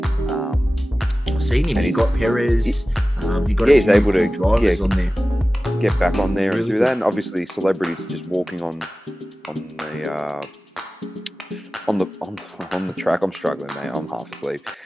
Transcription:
Already playing: synth stab F3 G#3 C4 D#4 G4
0.04 kick, clap
0.18 analog synth bass F1, synth stab F3 G#3 C4 D#4 G4
0.28 synth stab D#3 A#3 C4 D4 G4, open hi-hat
0.53 analog synth bass C2, kick
0.78 open hi-hat
0.91 analog synth bass A#1
1.01 kick, clap
1.26 analog synth bass C2, synth stab D#3 A#3 C4 D4 G4, open hi-hat
1.40 synth stab D#3 A#3 C4 D4 G4
1.51 kick
1.64 finger snap
1.75 analog synth bass C2, synth stab D#3 A#3 C4 D4 G4, open hi-hat
1.99 kick, clap
2.13 analog synth bass C2, synth stab D#3 A#3 C4 D4 G4
2.23 synth stab F#3 A3 C#4 E4 G#4, open hi-hat
2.48 analog synth bass F#1, kick
2.73 open hi-hat
2.86 analog synth bass E1
2.97 kick, clap
3.21 analog synth bass F#1, synth stab F#3 A3 C#4 E4 G#4, open hi-hat
3.35 synth stab F#3 A3 C#4 E4 G#4
3.46 kick
3.60 finger snap
3.70 analog synth bass F#1, synth stab F#3 A3 C#4 E4 G#4, open hi-hat
3.94 kick, clap
4.08 analog synth bass F#1, synth stab F#3 A3 C#4 E4 G#4
4.18 synth stab F3 A#3 C4 C#4 G#4, open hi-hat
4.44 analog synth bass A#1, kick
4.57 finger snap
4.68 open hi-hat
4.81 analog synth bass G#1
4.92 kick, clap
5.16 analog synth bass A#1, synth stab F3 A#3 C4 C#4 G#4, open hi-hat
5.30 synth stab F3 A#3 C4 C#4 G#4
5.41 kick
5.55 finger snap
5.65 analog synth bass A#2, synth stab F3 A#3 C4 C#4 G#4, clap, open hi-hat
5.89 kick, clap
6.03 analog synth bass F1, synth stab F3 A#3 C4 C#4 G#4
6.14 synth stab F3 G#3 C4 D#4 G4, snare, open hi-hat
6.39 cabasa
6.52 finger snap, cabasa
6.63 cabasa
6.77 cabasa
6.87 clap, cabasa
7.01 cabasa
7.11 synth stab F3 G#3 C4 D#4 G4, cabasa
7.25 synth stab F3 G#3 C4 D#4 G4, cabasa
7.36 cabasa
7.50 finger snap, cabasa
7.60 synth stab F3 G#3 C4 D#4 G4, cabasa
7.74 cabasa
7.84 clap, cabasa
7.98 synth stab F3 G#3 C4 D#4 G4, cabasa
8.09 synth stab D#3 A#3 C4 D4 G4, cabasa
8.23 cabasa
8.34 cabasa
8.47 finger snap, cabasa
8.58 cabasa
8.72 cabasa
8.82 clap, cabasa
8.96 cabasa
9.06 synth stab D#3 A#3 C4 D4 G4, cabasa
9.20 synth stab D#3 A#3 C4 D4 G4, cabasa
9.31 cabasa
9.45 finger snap, cabasa
9.55 synth stab D#3 A#3 C4 D4 G4, cabasa
9.69 cabasa
9.80 clap, cabasa
9.93 synth stab D#3 A#3 C4 D4 G4, cabasa
10.04 synth stab F#3 A3 C#4 E4 G#4, cabasa
10.18 cabasa
10.29 cabasa
10.43 finger snap, cabasa
10.53 cabasa
10.67 cabasa
10.77 clap, cabasa
10.91 cabasa
11.02 synth stab F#3 A3 C#4 E4 G#4, cabasa
11.15 synth stab F#3 A3 C#4 E4 G#4, cabasa
11.27 cabasa
11.40 finger snap, cabasa
11.50 synth stab F#3 A3 C#4 E4 G#4, cabasa
11.65 cabasa
11.75 clap, cabasa
11.89 synth stab F#3 A3 C#4 E4 G#4, cabasa
11.99 synth stab F3 A#3 C4 C#4 G#4, cabasa
12.13 cabasa
12.24 cabasa
12.38 finger snap, cabasa
12.48 cabasa
12.61 clap, cabasa
12.72 clap, cabasa
12.86 cabasa
12.97 synth stab F3 A#3 C4 C#4 G#4, cabasa
13.10 synth stab F3 A#3 C4 C#4 G#4, cabasa
13.21 cabasa
13.35 finger snap, cabasa
13.45 synth stab F3 A#3 C4 C#4 G#4, cabasa
13.60 cabasa
13.70 clap, cabasa
13.84 synth stab F3 A#3 C4 C#4 G#4, cabasa
13.94 synth stab F3 G#3 C4 D#4 G4, cabasa
14.08 cabasa
14.19 cabasa
14.33 finger snap, cabasa
14.43 cabasa
14.57 cabasa
14.67 clap, cabasa

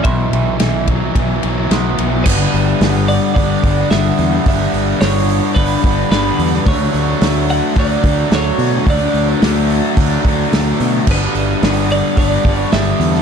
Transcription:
Already playing: overdriven electric guitar E3, distorted electric guitar E3 E4
0.04 fingered electric bass B1, distorted electric guitar B2, clean electric guitar E5, kick, ride
0.33 fingered electric bass B1, overdriven electric guitar E3, ride
0.60 fingered electric bass B1, distorted electric guitar E3, snare, ride
0.88 distorted electric guitar F#3, kick, ride
1.15 fingered electric bass B1, overdriven electric guitar E3, distorted electric guitar B3, kick, ride
1.42 fingered electric bass B1, overdriven electric guitar F#3, distorted electric guitar E4, ride
1.70 fingered electric bass B1, distorted electric guitar F#3, overdriven electric guitar B3, snare, ride
1.97 fingered electric bass B1, overdriven electric guitar E3, distorted electric guitar B3, ride
2.24 fingered electric bass G1, distorted electric guitar G2 D3 G3, clean electric guitar B4, kick, crash
2.28 overdriven electric guitar B3 D4
2.54 fingered electric bass G1, open hi-hat
2.80 fingered electric bass G1, distorted electric guitar G2 D3 G3, snare, open hi-hat
3.08 clean electric guitar D5, open hi-hat
3.34 fingered electric bass G1, distorted electric guitar G2 D3, overdriven electric guitar B3 D4, clean electric guitar D5, kick, open hi-hat
3.38 distorted electric guitar G3
3.63 fingered electric bass G1, distorted electric guitar D3 G3, kick, open hi-hat
3.90 fingered electric bass G1, distorted electric guitar G2 D3 G3, clean electric guitar E5, snare, open hi-hat
4.18 fingered electric bass E2, open hi-hat
4.44 fingered electric bass G1, distorted electric guitar G2 D3 G3, overdriven electric guitar B3, kick, open hi-hat
4.48 overdriven electric guitar D4, clean electric guitar E5
4.74 fingered electric bass G1, open hi-hat
5.00 fingered electric bass G1, distorted electric guitar G2 D3 G3, clean electric guitar C#5, snare, open hi-hat
5.29 open hi-hat
5.55 fingered electric bass G1, distorted electric guitar G2 D3 G3, clean electric guitar B4, kick, open hi-hat
5.59 overdriven electric guitar B3 D4
5.82 fingered electric bass G1, distorted electric guitar D3 G3, kick, open hi-hat
6.09 fingered electric bass G1, distorted electric guitar G2 D3 G3, clean electric guitar B4, snare, open hi-hat
6.39 fingered electric bass E2, open hi-hat
6.54 snare
6.64 fingered electric bass D2, distorted electric guitar D3 A3 D4, overdriven electric guitar F#3, kick, open hi-hat
6.68 clean electric guitar C#5
6.94 fingered electric bass D2, open hi-hat
7.20 fingered electric bass D2, distorted electric guitar D3 A3 D4, snare, open hi-hat
7.49 clean electric guitar F#5, open hi-hat
7.75 fingered electric bass D2, distorted electric guitar D3 A3 D4, overdriven electric guitar F#3, kick, open hi-hat
7.79 clean electric guitar D5
8.02 fingered electric bass D2, distorted electric guitar A3 D4, kick, open hi-hat
8.29 fingered electric bass D2, distorted electric guitar D3 A3 D4, snare, open hi-hat
8.35 clean electric guitar C#5
8.58 fingered electric bass B2, open hi-hat
8.84 fingered electric bass D2, distorted electric guitar D3 A3 D4, overdriven electric guitar F#3, kick, open hi-hat
8.90 clean electric guitar D5
9.14 fingered electric bass D2, open hi-hat
9.40 fingered electric bass D2, distorted electric guitar D3 A3 D4, snare, open hi-hat
9.70 open hi-hat
9.96 fingered electric bass D2, distorted electric guitar D3 A3 D4, overdriven electric guitar F#3, kick, open hi-hat
10.23 fingered electric bass D2, distorted electric guitar A3 D4, kick, open hi-hat
10.52 fingered electric bass D2, distorted electric guitar D3 A3 D4, snare, open hi-hat
10.80 fingered electric bass B2, open hi-hat
11.06 fingered electric bass G1, distorted electric guitar G2 D3 G3, overdriven electric guitar B3 D4, kick, crash
11.11 clean electric guitar B4
11.35 fingered electric bass G1, open hi-hat
11.62 fingered electric bass G1, distorted electric guitar G2 D3 G3, snare, open hi-hat
11.90 clean electric guitar D5, open hi-hat
12.16 fingered electric bass G1, distorted electric guitar G2 D3 G3, overdriven electric guitar B3 D4, clean electric guitar D5, kick, open hi-hat
12.45 fingered electric bass G1, distorted electric guitar D3 G3, kick, open hi-hat
12.59 clean electric guitar C#5
12.71 fingered electric bass G1, distorted electric guitar G2 D3 G3, clean electric guitar E5, snare, open hi-hat
13.00 fingered electric bass E2, open hi-hat
13.15 snare

